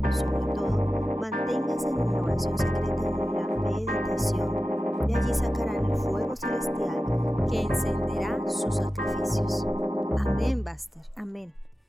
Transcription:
0.03 C2 D#3 G3 A#3 C4 D4
0.68 G1
1.32 D#3 G3 A#3 C4 D4
1.96 A#1
2.26 F1 F3 G3 G#3 C4 D#4
2.59 F1 F3 G3 G#3 C4 D#4
3.56 G1
3.87 F3 G3 G#3 C4 D#4
4.19 G#1
5.01 C#2
5.14 C2 D#3 G3 A#3 C4 D4
5.79 G1
6.42 D#3 G3 A#3 C4 D4
7.07 A#1
7.37 F1 F3 G3 G#3 C4 D#4
7.69 F1 F3 G3 G#3 C4 D#4
8.66 G1
8.98 F3 G3 G#3 C4 D#4
9.30 G#1
10.11 C#2
10.25 C2 D#3 G3 A#3 C4 D4

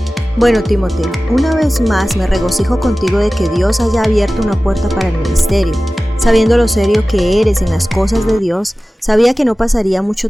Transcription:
Already playing: D2 A4 C5 D5 E5 G5 C6 D6
0.07 closed hi-hat
0.17 finger snap, kick, closed hi-hat
0.40 D1 C4 E4 F4 A4, open hi-hat
0.55 closed hi-hat
0.65 kick, closed hi-hat
0.90 D2, open hi-hat
1.03 C4 E4 F4 A4, closed hi-hat
1.14 finger snap, kick, closed hi-hat
1.28 cross-stick
1.38 D2, cross-stick, open hi-hat
1.52 closed hi-hat
1.62 kick, closed hi-hat
1.76 cross-stick
1.86 D2, open hi-hat
2.00 closed hi-hat
2.10 finger snap, kick, closed hi-hat
2.34 D1 C4 E4 F4 A4, open hi-hat
2.49 closed hi-hat
2.59 C4 E4 F4 A4, kick, closed hi-hat
2.83 D2 C4 E4 F4 A4, open hi-hat
2.97 closed hi-hat
3.07 finger snap, kick, closed hi-hat
3.21 cross-stick
3.32 D2, cross-stick, open hi-hat
3.45 closed hi-hat
3.56 C6, kick, closed hi-hat
3.70 cross-stick
3.80 D2, open hi-hat
3.94 closed hi-hat
4.04 finger snap, kick, closed hi-hat
4.28 D1 C4 E4 F4 A4, open hi-hat
4.42 closed hi-hat
4.52 kick, closed hi-hat
4.77 D2, open hi-hat
4.90 C4 E4 F4 A4, closed hi-hat
5.01 finger snap, kick, closed hi-hat
5.15 cross-stick
5.25 D2, cross-stick, open hi-hat
5.39 closed hi-hat
5.49 kick, closed hi-hat
5.63 cross-stick
5.73 D2, open hi-hat
5.87 closed hi-hat
5.98 finger snap, kick, closed hi-hat
6.21 D1 C4 E4 F4 A4, open hi-hat
6.36 closed hi-hat
6.46 C4 E4 F4 A4, kick, closed hi-hat
6.70 D2, open hi-hat
6.84 closed hi-hat
6.94 finger snap, kick, closed hi-hat
7.08 cross-stick
7.18 D1, cross-stick, open hi-hat
7.32 closed hi-hat
7.43 G#3 A#4 F5 G5 D#6, kick, closed hi-hat
7.55 D#5, cross-stick
7.67 F2, open hi-hat
7.81 closed hi-hat
7.91 finger snap, kick, closed hi-hat
8.15 F1 C4 D#4 G4 G#4, open hi-hat
8.29 closed hi-hat

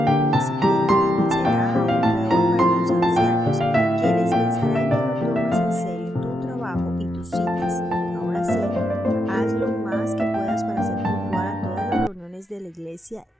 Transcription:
0.07 D3 A#3 G4 G5
0.33 C3 A5
0.62 E3 G3 G4 A#5
0.89 E3 G3 G4 C6
1.18 E3 G3 G4
1.31 A5
1.45 A#2 G5
1.75 E3 C4 G4
1.88 F5
2.03 A2 A5
2.31 F3 C4 F4 A#5
2.59 F3 C4 F4 C6
2.89 F3 C4 F4
3.02 A5
3.16 A#2 G5
3.46 D3 D4 G4
3.61 F5
3.74 A2 E5
4.04 F3 C4 A4 F5
4.32 A#2 G5
4.62 D3 A#3 G4
4.75 E5
4.91 C3 D5
5.21 E3 A#3 G4
5.36 E5
5.52 F3 A3 F4 F5
6.15 C3
6.74 F2
7.32 F3 A3 C4 F5
7.47 A5
7.62 F3 G5
7.91 F3 A5
8.21 F3
8.35 F5
8.48 G2 A#3 C4 E5
8.63 D5
8.76 G2 C5
8.90 D5
9.05 A2 A3 C4 C5
9.34 A2 A#4
9.62 A2 C5
9.92 A2 D5
10.20 A2 E5
10.34 G5
10.48 A2 F5
10.77 G2 A#3 D4 G5
11.05 G2 A5
11.33 G2 A#5
11.63 G2
11.77 G5
11.92 A2 C4 D4 F#5

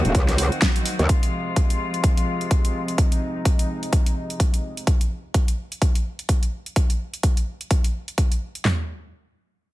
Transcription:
Already playing: D#3 F#3 C4 D#4 F#4 A#4 F5
0.05 D#1, closed hi-hat
0.15 C#2, kick, closed hi-hat
0.28 snare, closed hi-hat
0.38 open hi-hat
0.52 closed hi-hat
0.62 kick, snare, closed hi-hat
0.76 closed hi-hat
0.86 open hi-hat
0.99 D#2, closed hi-hat
1.09 C3 F3 G#3 F4, kick, closed hi-hat
1.23 closed hi-hat
1.56 kick, closed hi-hat
1.70 closed hi-hat
1.94 closed hi-hat
2.04 kick, closed hi-hat
2.17 closed hi-hat
2.41 closed hi-hat
2.51 kick, closed hi-hat
2.65 closed hi-hat
2.88 closed hi-hat
2.98 D#4, kick, closed hi-hat
3.12 closed hi-hat
3.45 kick, closed hi-hat
3.59 closed hi-hat
3.83 closed hi-hat
3.93 kick, closed hi-hat
4.06 closed hi-hat
4.30 closed hi-hat
4.40 kick, closed hi-hat
4.54 closed hi-hat
4.77 closed hi-hat
4.87 kick, closed hi-hat
5.01 closed hi-hat
5.34 kick, closed hi-hat
5.48 closed hi-hat
5.72 closed hi-hat
5.82 kick, closed hi-hat
5.95 closed hi-hat
6.19 closed hi-hat
6.29 kick, closed hi-hat
6.43 closed hi-hat
6.66 closed hi-hat
6.76 kick, closed hi-hat
6.90 closed hi-hat
7.14 closed hi-hat
7.23 kick, closed hi-hat
7.37 closed hi-hat
7.61 closed hi-hat
7.71 kick, closed hi-hat
7.84 closed hi-hat
8.08 closed hi-hat
8.18 kick, closed hi-hat
8.32 closed hi-hat
8.55 closed hi-hat
8.65 snare, clap, floor tom

